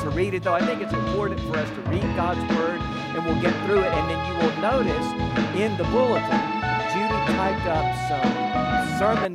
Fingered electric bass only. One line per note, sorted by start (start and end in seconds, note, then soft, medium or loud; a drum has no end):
0.11 0.52 A1 medium
0.75 muted fingered electric bass stroke soft
0.90 1.04 B1 medium
1.07 1.20 C#2 loud
1.22 1.35 E2 medium
1.46 1.53 C#2 medium
1.54 1.67 A1 medium
1.85 1.99 F#1 medium
2.01 2.42 E1 loud
2.65 muted fingered electric bass stroke soft
2.80 3.08 F#1 medium
3.28 3.35 G#1 medium
3.36 3.43 B1 loud
3.44 3.71 G#1 medium
3.75 3.90 F#1 medium
3.92 4.33 E1 loud
4.56 muted fingered electric bass stroke soft
4.71 4.99 F#1 medium
5.19 5.26 G#1 medium
5.27 5.34 B1 medium
5.35 5.62 G#1 medium
5.66 5.81 G#1 medium
5.83 6.24 A1 loud
6.46 muted fingered electric bass stroke soft
6.62 6.76 B1 loud
6.95 muted fingered electric bass stroke soft
7.10 7.24 C#2 loud
7.26 7.53 E2 loud
7.58 7.72 A1 medium
7.74 8.15 B1 loud
8.38 muted fingered electric bass stroke soft
8.53 8.67 C#2 loud
8.85 8.98 D#2 medium
9.00 9.07 F#2 medium
9.08 9.15 D#2 loud
9.17 muted fingered electric bass stroke soft